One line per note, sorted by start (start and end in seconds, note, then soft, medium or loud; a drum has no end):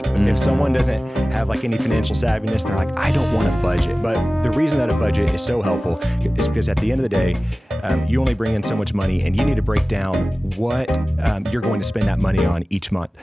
0.00 2.25 C3 loud
0.00 closed hi-hat medium
0.04 0.40 C2 loud
0.04 cowbell medium
0.23 0.32 C3 medium
0.23 closed hi-hat medium
0.40 0.77 D#2 medium
0.40 0.51 D#3 medium
0.40 0.54 G3 medium
0.40 0.51 G3 medium
0.40 0.54 C4 medium
0.40 0.52 C4 medium
0.40 0.54 D#4 medium
0.40 0.54 D#4 loud
0.40 0.54 G4 medium
0.40 0.55 G4 medium
0.40 0.55 C5 loud
0.40 closed hi-hat medium
0.40 cowbell medium
0.60 0.70 C3 medium
0.79 0.97 C2 medium
0.79 kick medium
0.79 cross-stick loud
0.79 closed hi-hat medium
0.97 1.08 C3 medium
0.97 closed hi-hat medium
1.15 1.51 C2 medium
1.15 1.26 D#3 medium
1.15 1.29 G3 medium
1.15 1.26 G3 medium
1.15 1.29 C4 medium
1.15 1.27 C4 medium
1.15 1.29 D#4 medium
1.15 1.29 G4 medium
1.15 1.30 C5 loud
1.15 closed hi-hat medium
1.15 cowbell medium
1.34 1.45 C3 medium
1.34 cross-stick medium
1.34 closed hi-hat soft
1.54 snare medium
1.72 1.83 C3 medium
1.72 cowbell medium
1.79 snare soft
1.90 2.26 D2 medium
1.90 2.01 D#3 medium
1.90 2.04 G3 medium
1.90 2.01 G3 medium
1.90 2.04 C4 medium
1.90 2.01 C4 medium
1.90 2.04 D#4 medium
1.90 2.04 G4 medium
1.90 2.04 C5 medium
2.10 2.20 C3 medium
2.10 2.20 G3 medium
2.10 2.20 C4 medium
2.10 2.20 D#4 medium
2.10 2.20 G4 medium
2.28 3.06 C4 medium
2.28 kick loud
2.28 mid tom medium
2.47 2.57 C3 medium
2.47 cowbell medium
2.53 floor tom medium
2.65 2.76 D#3 medium
2.65 2.79 G3 medium
2.65 2.76 G3 medium
2.65 2.79 C4 medium
2.65 2.76 C4 medium
2.65 2.78 D#4 medium
2.65 2.79 D#4 medium
2.65 2.79 G4 medium
2.65 2.79 C5 loud
2.78 floor tom medium
2.85 2.94 C3 medium
3.03 3.38 F1 loud
3.03 3.44 D#4 loud
3.03 crash medium
3.03 cowbell medium
3.22 3.31 F2 medium
3.22 3.32 C3 medium
3.22 closed hi-hat soft
3.40 3.76 G#1 medium
3.40 3.53 F3 medium
3.40 3.50 F3 medium
3.40 3.50 G#3 medium
3.40 3.54 C4 medium
3.40 3.50 D#4 medium
3.40 3.54 D#4 medium
3.40 3.53 F4 medium
3.40 3.79 F4 loud
3.40 3.54 G#4 medium
3.40 3.54 G#4 loud
3.40 3.54 D#5 loud
3.40 closed hi-hat medium
3.40 cowbell medium
3.59 3.69 F2 soft
3.59 3.69 C3 medium
3.59 closed hi-hat soft
3.78 3.96 F1 medium
3.78 4.14 F4 loud
3.78 kick loud
3.78 cross-stick loud
3.78 closed hi-hat medium
3.96 4.06 F2 medium
3.96 4.06 C3 medium
3.96 closed hi-hat soft
4.14 4.50 F1 medium
4.14 4.25 F3 medium
4.14 4.28 F3 medium
4.14 4.25 G#3 medium
4.14 4.28 C4 medium
4.14 4.25 D#4 medium
4.14 4.29 D#4 medium
4.14 4.93 D#4 loud
4.14 4.28 F4 medium
4.14 4.28 G#4 medium
4.14 4.29 G#4 medium
4.14 4.29 D#5 medium
4.14 closed hi-hat medium
4.14 cowbell medium
4.34 4.43 F2 medium
4.34 4.43 C3 medium
4.53 closed hi-hat medium
4.71 4.81 D#2 medium
4.71 4.81 A#2 medium
4.71 closed hi-hat soft
4.71 cowbell medium
4.89 5.25 D#2 medium
4.89 4.99 G3 medium
4.89 5.03 G3 medium
4.89 4.99 C4 medium
4.89 5.04 C4 medium
4.89 5.49 C4 loud
4.89 4.99 D#4 medium
4.89 5.04 D#4 medium
4.89 5.03 G4 medium
4.89 5.04 G4 medium
4.89 5.03 C5 medium
4.89 5.03 D#5 loud
4.89 closed hi-hat medium
5.08 5.18 D#2 medium
5.08 5.18 A#2 medium
5.08 closed hi-hat soft
5.27 kick loud
5.27 cross-stick medium
5.27 closed hi-hat medium
5.45 5.55 D#2 medium
5.45 5.56 A#2 medium
5.45 closed hi-hat soft
5.45 cowbell medium
5.63 5.78 G3 medium
5.63 5.74 G3 medium
5.63 5.74 C4 medium
5.63 5.78 C4 medium
5.63 6.36 D4 medium
5.63 5.75 D#4 medium
5.63 5.78 D#4 medium
5.63 5.78 G4 loud
5.63 5.78 G4 medium
5.63 5.78 C5 medium
5.63 5.78 D#5 loud
5.63 open hi-hat soft
5.83 5.93 D#2 medium
5.83 5.93 A#2 medium
5.83 5.91 C5 soft
5.83 5.91 D#5 soft
6.01 6.38 A#1 loud
6.01 closed hi-hat medium
6.01 cowbell medium
6.21 6.31 A#2 medium
6.21 6.30 F3 medium
6.21 closed hi-hat medium
6.38 6.75 D2 medium
6.38 6.52 F3 medium
6.38 6.49 G#3 medium
6.38 6.53 A#3 medium
6.38 6.49 A#3 medium
6.38 6.53 D4 medium
6.38 6.49 D4 medium
6.38 6.53 G#4 medium
6.38 6.53 A#4 medium
6.38 6.53 D5 loud
6.38 closed hi-hat medium
6.38 cowbell medium
6.57 6.68 A#2 medium
6.57 6.68 F3 medium
6.57 closed hi-hat soft
6.77 6.95 A#1 medium
6.77 kick loud
6.77 cross-stick loud
6.77 closed hi-hat medium
6.95 7.05 A#2 medium
6.95 7.05 F3 medium
6.95 closed hi-hat medium
7.13 7.50 A#1 medium
7.13 7.27 F3 medium
7.13 7.24 G#3 medium
7.13 7.24 A#3 medium
7.13 7.28 A#3 medium
7.13 7.24 D4 medium
7.13 7.28 D4 medium
7.13 7.27 G#4 medium
7.13 7.28 G#4 medium
7.13 7.28 A#4 medium
7.13 7.28 D5 loud
7.13 closed hi-hat medium
7.13 cowbell medium
7.33 7.43 A#2 medium
7.33 7.43 F3 medium
7.33 cross-stick medium
7.52 closed hi-hat medium
7.71 7.80 D#2 medium
7.71 7.80 A#2 soft
7.71 7.78 C5 soft
7.71 7.78 D#5 soft
7.71 closed hi-hat soft
7.71 cowbell medium
7.89 8.25 D#2 medium
7.89 8.02 D#3 medium
7.89 7.99 G3 medium
7.89 8.02 A#3 medium
7.89 7.99 C4 medium
7.89 8.03 C4 loud
7.89 7.99 D#4 medium
7.89 8.02 G4 medium
7.89 8.03 G4 loud
7.89 8.03 C5 medium
7.89 8.03 D#5 loud
7.89 closed hi-hat medium
8.08 8.18 D#2 medium
8.08 8.18 A#2 medium
8.08 closed hi-hat soft
8.27 kick loud
8.27 cross-stick medium
8.27 closed hi-hat medium
8.45 8.55 D#2 medium
8.45 8.55 A#2 medium
8.45 closed hi-hat soft
8.45 cowbell medium
8.63 8.77 D#3 medium
8.63 8.74 G3 medium
8.63 8.78 A#3 medium
8.63 8.74 C4 medium
8.63 8.78 C4 medium
8.63 8.74 D#4 medium
8.63 8.77 G4 medium
8.63 8.78 G4 medium
8.63 8.77 C5 medium
8.63 8.77 D#5 loud
8.63 open hi-hat medium
8.83 8.93 D#2 medium
8.83 8.93 A#2 medium
8.83 closed hi-hat soft
9.01 9.37 F1 loud
9.01 closed hi-hat medium
9.01 cowbell medium
9.20 9.30 F2 medium
9.20 9.30 C3 soft
9.20 closed hi-hat medium
9.38 9.74 G#1 medium
9.38 9.52 F3 medium
9.38 9.48 F3 medium
9.38 9.49 G#3 medium
9.38 9.52 C4 medium
9.38 9.52 D#4 medium
9.38 9.49 D#4 medium
9.38 9.52 F4 medium
9.38 9.52 G#4 medium
9.38 9.52 G#4 loud
9.38 9.52 D#5 loud
9.38 closed hi-hat medium
9.38 cowbell medium
9.58 9.67 F2 medium
9.58 9.67 C3 medium
9.76 9.94 F1 medium
9.76 kick medium
9.76 cross-stick loud
9.76 closed hi-hat medium
9.94 10.05 F2 medium
9.94 10.05 C3 medium
9.94 closed hi-hat medium
10.13 10.49 F1 medium
10.13 10.26 F3 medium
10.13 10.23 F3 medium
10.13 10.23 G#3 medium
10.13 10.27 C4 loud
10.13 10.23 D#4 medium
10.13 10.27 D#4 medium
10.13 10.26 F4 medium
10.13 10.27 G#4 medium
10.13 10.27 D#5 loud
10.13 closed hi-hat medium
10.13 cowbell medium
10.32 10.42 F2 medium
10.32 10.42 C3 medium
10.32 closed hi-hat soft
10.51 closed hi-hat medium
10.69 10.79 D#2 medium
10.69 10.79 A#2 medium
10.69 closed hi-hat soft
10.69 cowbell medium
10.88 11.24 D#2 medium
10.88 11.01 G3 medium
10.88 10.98 G3 medium
10.88 11.02 C4 medium
10.88 10.98 C4 medium
10.88 10.98 D#4 medium
10.88 11.02 D#4 medium
10.88 11.01 G4 loud
10.88 11.02 G4 medium
10.88 11.02 C5 medium
10.88 11.02 D#5 loud
10.88 closed hi-hat medium
11.07 11.17 D#2 medium
11.07 11.17 A#2 medium
11.07 closed hi-hat soft
11.26 kick loud
11.26 cross-stick medium
11.26 closed hi-hat medium
11.45 11.54 D#2 medium
11.45 11.54 A#2 medium
11.45 closed hi-hat soft
11.45 cowbell medium
11.62 11.73 G3 medium
11.62 11.76 G3 medium
11.62 11.73 C4 medium
11.62 11.77 C4 medium
11.62 11.73 D#4 medium
11.62 11.77 D#4 medium
11.62 11.76 G4 medium
11.62 11.77 G4 loud
11.62 11.76 C5 medium
11.62 11.77 D#5 loud
11.62 closed hi-hat medium
11.82 11.92 D#2 medium
11.82 11.92 A#2 medium
11.82 11.90 C5 soft
11.82 11.90 D#5 soft
12.01 12.36 A#1 loud
12.01 closed hi-hat medium
12.01 cowbell medium
12.20 12.29 A#2 medium
12.20 12.29 F3 medium
12.20 closed hi-hat medium
12.37 12.54 D2 medium
12.37 12.51 F3 medium
12.37 12.47 G#3 medium
12.37 12.48 A#3 medium
12.37 12.51 A#3 loud
12.37 12.51 D4 medium
12.37 12.48 D4 medium
12.37 12.51 G#4 medium
12.37 12.51 G#4 loud
12.37 12.51 A#4 medium
12.37 12.51 D5 loud
12.37 closed hi-hat medium
12.37 cowbell medium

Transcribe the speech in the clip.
Mm-hmm. If someone doesn't have like any financial savviness, they're like, I don't want a budget. But the reason that a budget is so helpful is because at the end of the day, um, you only bring in so much money, and you need to break down what um, you're going to spend that money on each month.